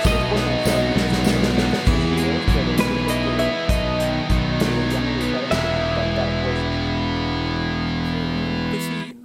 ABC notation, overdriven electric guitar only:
X:1
M:6/8
L:1/8
Q:3/8=66
K:E
V:1 name="Overdriven electric guitar"
B,, F D F B, F | E, G, E, G, E B, | B,, D, D, F, D B, | [E,G,B,E]6- |
[E,G,B,E]6 |]